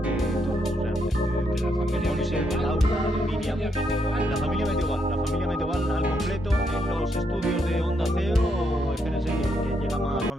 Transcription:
Already playing: tonewheel organ G#1 F3 G#3 C4
0.04 hollow-body jazz guitar G#3 C#4 D4
0.19 tonewheel organ F1 F3 G#3 C4, kick, open hi-hat
0.52 tonewheel organ F3 G#3 D4
0.66 closed hi-hat
0.96 open hi-hat
1.01 tonewheel organ F4
1.11 tonewheel organ B1 F3 G#3, kick, open hi-hat
1.15 tonewheel organ D4
1.46 tonewheel organ D#4
1.57 closed hi-hat
1.63 tonewheel organ F4
1.88 tonewheel organ G#3, open hi-hat
1.92 tonewheel organ F3 D4
2.05 tonewheel organ F1, kick, open hi-hat
2.35 hollow-body jazz guitar F3 G#3 D4
2.51 tonewheel organ E1 G#4, closed hi-hat
2.81 tonewheel organ G#3 A3 F4, kick, ride
2.97 tonewheel organ F1
3.29 tonewheel organ D#4
3.43 tonewheel organ F#1 C4, closed hi-hat
3.73 tonewheel organ C4 D#4 G#4, open hi-hat
3.89 tonewheel organ A1, kick, open hi-hat
4.19 hollow-body jazz guitar F3 A3 D#4 G#4
4.36 tonewheel organ E1, closed hi-hat
4.65 open hi-hat
4.81 tonewheel organ F1, kick, open hi-hat
5.27 closed hi-hat
5.58 tonewheel organ F1
5.73 tonewheel organ C2, kick, open hi-hat
6.03 hollow-body jazz guitar F3 A3 D#4 G#4
6.20 tonewheel organ F#1 G#4, snare, closed hi-hat
6.50 tonewheel organ A#3 D4 G4, kick, open hi-hat
6.66 tonewheel organ G1, kick, open hi-hat
6.99 tonewheel organ F4
7.12 tonewheel organ F3 A#3 D4, closed hi-hat
7.42 tonewheel organ G1, hollow-body jazz guitar F3 A#3 D4, open hi-hat
7.59 tonewheel organ D2 F3 A#3 D4, kick, open hi-hat
8.06 tonewheel organ G4, closed hi-hat
8.35 tonewheel organ A#3 F4, kick, ride
8.52 tonewheel organ C2
8.83 tonewheel organ E4
8.97 tonewheel organ A#1 G3 A#3 D#4, closed hi-hat
9.27 hollow-body jazz guitar E3 A#3 D#4, open hi-hat
9.40 tonewheel organ G1 D4, kick, open hi-hat
9.45 tonewheel organ G3 A#3 D#4
9.90 tonewheel organ G4, closed hi-hat
10.20 tonewheel organ G1 G#3 A3 F4, hollow-body jazz guitar F3 A3 D#4 G#4, open hi-hat

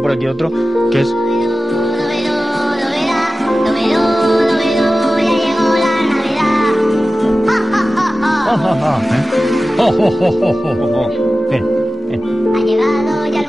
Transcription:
Already playing: vibraphone A#3 D4 F4 A4 A#4 C5, soft synth lead C5
0.52 vibraphone A#3 D4 F4
0.56 vibraphone G4 C5
0.75 soft synth lead A#4
0.91 soft synth lead A#4
1.08 vibraphone A#3 D4 F4
1.12 vibraphone G4 C5
1.61 vibraphone A#3 D4 F4
1.66 vibraphone G4 C5
2.74 vibraphone C5 F5
2.94 vibraphone D5 G5
3.09 vibraphone F5 A#5
3.30 vibraphone D5 G5
3.43 vibraphone A3 E4 F4, soft synth lead C5
3.48 vibraphone G4 C5
3.83 soft synth lead A4
4.01 vibraphone A3 E4 F4
4.05 vibraphone G4 A4
4.55 vibraphone A3 E4 F4, soft synth lead D5
4.59 vibraphone G4 A4
5.28 vibraphone G#3 E4 F4, soft synth lead C5
5.32 vibraphone A3 G4 C5
6.37 vibraphone A3 C4 E4
6.42 vibraphone G4 C5
6.60 soft synth lead A4
6.76 soft synth lead A4
6.92 vibraphone A3 C4 E4
6.96 vibraphone G4 C5
7.45 vibraphone A3 C4 E4
7.49 vibraphone G4 C5
8.23 vibraphone A5
8.58 vibraphone E5
9.29 vibraphone A#3 D4 F4, soft synth lead C5
9.33 vibraphone A4 C5
9.69 soft synth lead A4
9.86 vibraphone A#3 D4 F4
9.90 vibraphone A4 C5
10.39 vibraphone A#3 D4 F4, soft synth lead D5
10.44 vibraphone A4 C5
11.12 vibraphone A3 D4 F4, soft synth lead C5
11.16 vibraphone A#3 A4 D5
12.21 vibraphone A3 D4 F4
12.26 vibraphone G4 C5
12.45 soft synth lead A4
12.62 soft synth lead A4
12.77 vibraphone A3 D4 F4
12.82 vibraphone G4 C5
13.31 vibraphone G3 D4 F4
13.36 vibraphone A3 G4 C5

